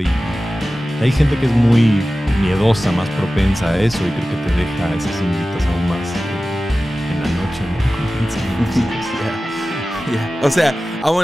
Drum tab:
HH |o-o-o-o-o-o-o-o-|o-o-o-o-o-o-o-o-|o-o-o-o-o-o-o-o-|o-o-o-o-o-o-o---|
SD |----o-------o---|----o-------o---|----o-------o---|----o-------o--o|
T1 |----------------|----------------|----------------|--------------o-|
BD |o-------o-------|o-------o-------|o-------o-------|o-------o-------|

HH |----------------|
SD |----------------|
T1 |----------------|
BD |----------------|